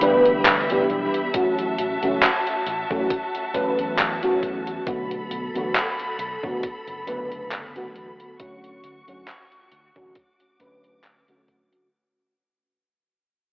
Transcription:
0.00 0.80 D2 medium
0.00 0.64 E3 medium
0.00 0.64 G3 medium
0.00 0.64 B3 medium
0.00 0.64 D4 medium
0.00 1.31 G4 medium
0.00 0.65 B4 loud
0.00 4.83 E5 medium
0.00 1.31 B5 medium
0.00 closed hi-hat medium
0.26 closed hi-hat soft
0.45 clap loud
0.45 closed hi-hat loud
0.69 1.29 E3 medium
0.69 1.29 G3 medium
0.69 1.29 B3 medium
0.69 1.29 D4 medium
0.69 1.30 G4 medium
0.69 closed hi-hat soft
0.90 1.07 B1 medium
0.90 closed hi-hat soft
1.14 closed hi-hat soft
1.33 1.96 E3 medium
1.33 1.96 F#3 medium
1.33 1.97 A3 medium
1.33 1.97 C#4 medium
1.33 4.83 F#4 medium
1.33 1.97 F#4 medium
1.33 4.83 A5 medium
1.33 kick loud
1.33 closed hi-hat loud
1.58 closed hi-hat soft
1.78 1.95 A1 medium
1.78 closed hi-hat medium
2.02 2.16 C#2 medium
2.02 2.24 E3 medium
2.02 2.24 F#3 medium
2.02 2.24 A3 medium
2.02 2.24 C#4 medium
2.02 2.24 F#4 medium
2.02 closed hi-hat soft
2.22 clap loud
2.22 closed hi-hat medium
2.47 closed hi-hat soft
2.66 2.83 A1 medium
2.66 closed hi-hat medium
2.90 3.05 A2 medium
2.90 3.12 E3 medium
2.90 3.12 F#3 medium
2.90 3.12 A3 medium
2.90 3.12 C#4 medium
2.90 3.13 F#4 loud
2.90 kick loud
3.10 kick loud
3.10 closed hi-hat loud
3.35 closed hi-hat soft
3.54 4.17 E3 medium
3.54 4.17 F#3 medium
3.54 4.17 A3 medium
3.54 4.17 C#4 medium
3.54 4.17 B4 loud
3.54 kick medium
3.54 closed hi-hat medium
3.79 4.78 E2 medium
3.79 closed hi-hat soft
3.99 clap loud
3.99 closed hi-hat medium
4.22 4.82 E3 medium
4.22 4.82 F#3 medium
4.22 4.82 A3 medium
4.22 4.82 C#4 medium
4.22 4.82 F#4 medium
4.22 closed hi-hat soft
4.43 kick medium
4.43 closed hi-hat soft
4.67 closed hi-hat soft
4.86 5.19 B1 medium
4.86 5.49 D3 medium
4.86 5.49 F#3 medium
4.86 5.49 A3 medium
4.86 5.50 B3 medium
4.86 5.50 F#4 medium
4.86 8.36 A4 medium
4.86 8.36 B5 medium
4.86 kick loud
4.86 closed hi-hat medium
5.11 closed hi-hat soft
5.31 5.48 B1 medium
5.31 closed hi-hat medium
5.54 5.69 E2 medium
5.54 5.76 D3 medium
5.54 5.76 F#3 medium
5.54 5.77 A3 medium
5.54 5.77 B3 medium
5.54 5.77 F#4 medium
5.54 closed hi-hat soft
5.75 clap loud
5.75 closed hi-hat medium
5.99 closed hi-hat soft
6.19 6.36 B1 medium
6.19 closed hi-hat medium
6.43 6.57 F#1 medium
6.43 6.65 D3 medium
6.43 6.65 F#3 medium
6.43 6.65 A3 medium
6.43 6.65 B3 medium
6.43 6.65 F#4 loud
6.43 kick loud
6.63 muted fingered electric bass stroke soft
6.63 kick loud
6.63 closed hi-hat medium
6.87 7.86 F#1 medium
6.87 closed hi-hat soft
7.07 7.70 D3 medium
7.07 7.70 F#3 medium
7.07 7.70 A3 medium
7.07 7.70 B3 medium
7.07 7.70 B4 loud
7.07 closed hi-hat medium
7.32 closed hi-hat soft
7.51 clap loud
7.51 closed hi-hat medium
7.75 8.35 D3 medium
7.75 8.35 F#3 medium
7.75 8.35 A3 medium
7.75 8.35 B3 medium
7.75 8.35 F#4 medium
7.75 closed hi-hat soft
7.95 8.13 E2 medium
7.95 closed hi-hat soft
8.20 closed hi-hat soft
8.39 9.02 D3 medium
8.39 9.02 F#3 medium
8.39 9.02 A3 medium
8.39 9.02 C#4 medium
8.39 11.89 F#4 medium
8.39 9.03 F#4 medium
8.39 10.15 C#6 medium
8.39 kick loud
8.39 closed hi-hat medium
8.64 closed hi-hat soft
8.84 9.01 D2 medium
8.84 closed hi-hat medium
9.07 9.22 F#2 medium
9.07 9.29 D3 medium
9.07 9.29 F#3 medium
9.07 9.30 A3 medium
9.07 9.30 C#4 medium
9.07 9.30 F#4 medium
9.07 closed hi-hat soft
9.28 clap loud
9.28 closed hi-hat medium
9.52 closed hi-hat soft
9.72 9.89 D2 medium
9.72 closed hi-hat medium
9.96 10.10 A1 medium
9.96 10.18 D3 medium
9.96 10.18 F#3 medium
9.96 10.18 A3 medium
9.96 10.18 C#4 medium
9.96 10.18 F#4 loud
9.96 kick loud
10.16 11.91 D6 medium
10.16 kick loud
10.16 closed hi-hat medium
10.40 closed hi-hat soft
10.60 11.23 D3 medium
10.60 11.23 F#3 medium
10.60 11.23 A3 medium
10.60 11.23 C#4 medium
10.60 11.23 B4 loud
10.60 kick medium
10.60 closed hi-hat medium
10.84 closed hi-hat soft
11.04 clap loud
11.04 closed hi-hat medium
11.28 11.83 D2 medium
11.28 11.88 D3 medium
11.28 11.88 F#3 medium
11.28 11.88 A3 medium
11.28 11.88 C#4 medium
11.28 11.88 F#4 medium
11.28 closed hi-hat soft
11.48 kick medium
11.48 closed hi-hat soft
11.72 closed hi-hat soft

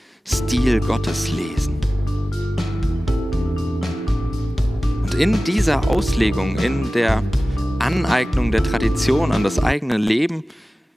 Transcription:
0.31 0.52 G1 medium
0.31 3.03 A#3 medium
0.31 3.04 D4 medium
0.31 0.50 E4 medium
0.31 3.04 F4 medium
0.31 3.04 A4 medium
0.31 kick loud
0.31 closed hi-hat medium
0.57 1.34 G1 medium
0.57 0.75 D4 medium
0.57 kick medium
0.57 closed hi-hat medium
0.82 1.00 D4 medium
0.82 closed hi-hat medium
1.07 1.25 E4 medium
1.07 snare loud
1.07 closed hi-hat medium
1.32 1.68 D4 medium
1.32 snare soft
1.32 closed hi-hat medium
1.57 1.77 D2 medium
1.57 kick medium
1.57 closed hi-hat medium
1.82 2.84 G1 medium
1.82 kick loud
1.82 closed hi-hat medium
2.07 2.25 D4 medium
2.07 closed hi-hat medium
2.32 2.50 F4 medium
2.32 closed hi-hat medium
2.58 2.93 E4 medium
2.58 snare loud
2.58 closed hi-hat medium
2.83 3.02 E2 medium
2.83 kick medium
2.83 closed hi-hat medium
3.07 3.17 A1 loud
3.07 5.79 C4 medium
3.07 3.25 E4 medium
3.07 5.79 E4 medium
3.07 5.79 G4 medium
3.07 5.79 A4 medium
3.07 kick loud
3.07 closed hi-hat medium
3.32 3.90 E2 medium
3.32 3.50 D4 medium
3.32 kick medium
3.32 closed hi-hat medium
3.56 3.75 D4 medium
3.56 closed hi-hat medium
3.81 4.00 E4 medium
3.81 snare loud
3.81 closed hi-hat medium
4.07 4.27 A1 medium
4.07 4.43 D4 medium
4.07 kick medium
4.07 snare soft
4.07 closed hi-hat medium
4.32 4.52 A1 medium
4.32 closed hi-hat medium
4.58 4.77 A1 medium
4.58 kick loud
4.58 closed hi-hat medium
4.83 5.40 A1 medium
4.83 5.01 D4 medium
4.83 kick medium
4.83 snare soft
4.83 closed hi-hat medium
5.08 5.25 F4 medium
5.08 snare soft
5.08 closed hi-hat medium
5.33 5.69 E4 medium
5.33 snare loud
5.33 closed hi-hat medium
5.58 5.77 A1 medium
5.58 kick medium
5.58 snare soft
5.58 closed hi-hat medium
5.82 6.02 C2 medium
5.82 8.53 D4 medium
5.82 8.54 E4 medium
5.82 6.01 E4 medium
5.82 8.54 G4 medium
5.82 8.54 A#4 medium
5.82 kick loud
5.82 closed hi-hat medium
6.07 6.85 C2 medium
6.07 6.25 D4 medium
6.07 kick medium
6.07 closed hi-hat medium
6.32 6.50 D4 medium
6.32 closed hi-hat medium
6.57 6.75 E4 medium
6.57 snare loud
6.57 closed hi-hat medium
6.82 7.18 D4 medium
6.82 snare soft
6.82 closed hi-hat medium
7.08 7.27 G2 medium
7.08 kick medium
7.08 closed hi-hat medium
7.33 8.10 C2 medium
7.33 kick loud
7.33 closed hi-hat medium
7.57 7.75 D4 medium
7.57 closed hi-hat medium
7.82 8.00 E4 medium
7.82 closed hi-hat medium
8.08 8.44 D4 medium
8.08 snare medium
8.08 closed hi-hat medium
8.33 8.52 C2 medium
8.33 kick medium
8.33 closed hi-hat medium
8.57 8.68 D2 loud
8.57 9.72 C4 medium
8.57 9.72 E4 medium
8.57 8.76 E4 medium
8.57 9.72 F4 medium
8.57 9.72 A4 medium
8.57 kick loud
8.57 closed hi-hat medium
8.83 9.41 A1 medium
8.83 9.01 D4 medium
8.83 kick medium
8.83 snare soft
8.83 closed hi-hat medium
9.08 9.26 D4 medium
9.08 snare soft
9.08 closed hi-hat medium
9.32 9.50 E4 medium
9.32 snare loud
9.32 closed hi-hat medium
9.58 9.72 D2 medium
9.58 9.72 D4 medium
9.58 kick medium
9.58 closed hi-hat medium

